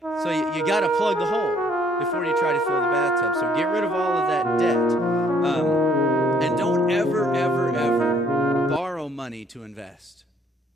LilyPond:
<<
  \new Staff \with { instrumentName = "Trumpet" } { \time 4/4 \key bes \phrygian \tempo 4 = 110 ees'4 bes'4 aes'8. ges'16 f'8. ees'16 | bes'8. ges'16 f'4 ees'4 ges'4 | f'8 ees'8 f'8 des'8 ees'2~ | ees'8 r8 f'4 f'8 ees'8 f'8 f'8 | }
  \new Staff \with { instrumentName = "Trombone" } { \clef bass \time 4/4 \key bes \phrygian r1 | r1 | bes,4 f4 ees8. des16 c8. bes,16 | f8. des16 c4 bes,4 des4 | }
>>